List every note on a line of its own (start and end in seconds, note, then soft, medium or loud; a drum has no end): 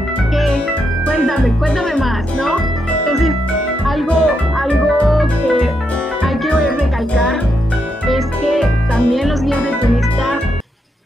0.00 0.15 B2 medium
0.06 0.18 E5 loud
0.06 muted upright bass stroke medium
0.16 0.52 A1 loud
0.16 0.74 A2 medium
0.16 0.38 F#5 loud
0.38 0.48 G5 loud
0.46 0.65 E3 medium
0.46 0.65 G3 medium
0.46 0.65 C#4 loud
0.46 0.63 E4 loud
0.46 0.67 F#5 loud
0.65 0.77 C#4 soft
0.65 0.76 E4 medium
0.65 0.77 E5 loud
0.65 muted upright bass stroke medium
0.77 1.11 E1 medium
0.77 1.35 E2 loud
0.77 1.38 G5 loud
1.06 1.25 E3 loud
1.06 1.25 G3 medium
1.06 1.25 C#4 medium
1.06 1.25 E4 medium
1.26 1.38 C#4 medium
1.26 1.37 E4 medium
1.26 muted upright bass stroke medium
1.36 1.72 A1 medium
1.36 1.95 A2 loud
1.66 1.85 E3 medium
1.66 1.85 G3 medium
1.66 1.86 C#4 medium
1.66 1.84 E4 loud
1.85 1.98 C#4 soft
1.85 1.96 E4 medium
1.85 muted upright bass stroke medium
1.97 2.33 E1 medium
1.97 2.56 E2 medium
2.27 2.46 E3 medium
2.27 2.46 G3 medium
2.27 2.47 C#4 medium
2.27 2.46 E4 loud
2.47 2.58 C#4 medium
2.47 2.58 E4 medium
2.47 2.57 E5 loud
2.47 muted upright bass stroke medium
2.57 2.92 E1 loud
2.57 3.16 E2 medium
2.57 2.76 E5 loud
2.76 2.87 D5 loud
2.87 3.06 D3 medium
2.87 3.07 G#3 medium
2.87 3.06 B3 medium
2.87 3.04 E4 medium
2.87 3.05 E5 loud
3.05 3.18 B3 medium
3.05 3.17 E4 medium
3.05 3.17 E5 loud
3.05 muted upright bass stroke medium
3.17 3.53 B1 medium
3.17 3.76 B2 loud
3.17 3.48 E5 loud
3.48 3.67 D3 medium
3.48 3.67 G#3 medium
3.48 3.67 B3 loud
3.48 3.67 E4 loud
3.48 3.67 F#5 loud
3.67 3.79 B3 soft
3.67 3.78 E4 medium
3.67 3.79 E5 loud
3.67 muted upright bass stroke medium
3.79 3.92 E1 loud
3.79 4.37 E2 medium
3.79 3.98 C#5 loud
3.98 4.28 B4 medium
3.98 muted upright bass stroke medium
4.09 4.26 D2 medium
4.09 4.27 D3 medium
4.09 4.28 G#3 medium
4.09 4.28 B3 medium
4.09 4.27 E4 loud
4.29 4.40 B3 soft
4.29 4.39 E4 medium
4.29 4.38 D5 loud
4.29 muted upright bass stroke medium
4.39 4.56 C#2 loud
4.39 4.68 F#2 loud
4.39 4.59 E5 loud
4.59 4.69 C#5 loud
4.59 muted upright bass stroke medium
4.70 4.87 B1 medium
4.70 4.99 G#2 loud
4.70 4.89 D5 loud
4.89 5.00 B4 loud
4.89 muted upright bass stroke medium
5.00 5.35 A1 loud
5.00 5.58 A2 medium
5.00 5.19 A4 loud
5.20 5.31 C#5 medium
5.29 5.48 E3 medium
5.29 5.48 G3 medium
5.29 5.48 C#4 medium
5.29 5.46 E4 medium
5.29 5.49 B4 loud
5.48 5.60 C#4 medium
5.48 5.59 E4 medium
5.48 5.80 B4 loud
5.48 muted upright bass stroke medium
5.59 5.95 D2 medium
5.59 5.88 D3 medium
5.81 6.11 A4 medium
5.89 6.08 D3 medium
5.89 6.08 A3 medium
5.89 6.09 C4 loud
5.89 6.08 F#4 loud
6.09 6.20 C4 medium
6.09 6.20 F#4 medium
6.09 6.22 B4 loud
6.09 muted upright bass stroke medium
6.20 6.78 E2 medium
6.20 6.34 E2 loud
6.20 6.41 C#5 loud
6.40 6.79 D5 medium
6.40 muted upright bass stroke medium
6.50 6.67 D2 medium
6.50 6.68 D3 medium
6.50 6.69 G#3 medium
6.50 6.68 B3 medium
6.50 6.66 E4 loud
6.67 6.80 B3 soft
6.67 6.79 E4 medium
6.67 muted upright bass stroke medium
6.79 6.97 C#2 medium
6.79 7.38 B2 medium
7.00 muted upright bass stroke medium
7.09 7.27 B1 medium
7.09 7.28 D3 loud
7.09 7.28 G#3 loud
7.09 7.29 B3 loud
7.09 7.27 E4 loud
7.28 7.41 B3 medium
7.28 7.40 E4 medium
7.28 muted upright bass stroke medium
7.40 7.76 A1 loud
7.40 7.99 A2 medium
7.70 7.89 E3 medium
7.70 7.89 G3 medium
7.70 7.89 C#4 medium
7.70 7.88 E4 medium
7.70 8.01 F#5 medium
7.89 8.02 C#4 soft
7.89 8.00 E4 medium
7.89 muted upright bass stroke medium
8.01 8.36 E1 medium
8.01 8.59 E2 medium
8.01 8.22 E5 loud
8.22 8.32 C#5 medium
8.32 8.61 E3 medium
8.32 8.61 G3 loud
8.32 8.62 C#4 loud
8.32 8.62 E4 medium
8.32 8.52 B4 medium
8.51 8.61 A4 medium
8.51 muted upright bass stroke medium
8.62 8.97 A1 loud
8.62 9.20 A2 medium
8.62 8.91 G4 loud
8.91 9.10 E3 medium
8.91 9.10 G3 loud
8.91 9.11 C#4 medium
8.91 9.09 E4 medium
9.10 9.22 C#4 medium
9.10 9.21 E4 medium
9.10 muted upright bass stroke medium
9.21 9.56 E1 medium
9.21 9.80 E2 medium
9.52 9.70 E3 medium
9.52 9.71 G3 loud
9.52 9.71 C#4 loud
9.52 9.70 E4 medium
9.52 9.70 A4 medium
9.71 9.83 C#4 medium
9.71 9.82 E4 medium
9.71 9.83 B4 medium
9.71 muted upright bass stroke medium
9.81 10.17 A1 loud
9.81 10.40 A2 loud
9.81 10.01 C#5 medium
10.03 10.31 B4 loud
10.11 10.30 E3 medium
10.11 10.30 G3 medium
10.11 10.30 C#4 medium
10.11 10.29 E4 loud
10.30 10.42 C#4 medium
10.30 10.41 E4 medium
10.30 10.41 C#5 loud
10.30 muted upright bass stroke medium
10.41 10.60 E1 loud
10.41 10.60 E2 medium
10.41 10.60 C#5 loud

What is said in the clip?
¿qué? Cuéntame, cuéntame más, ¿no? Entonces, algo, algo que hay que recalcar es que también los guías de turistas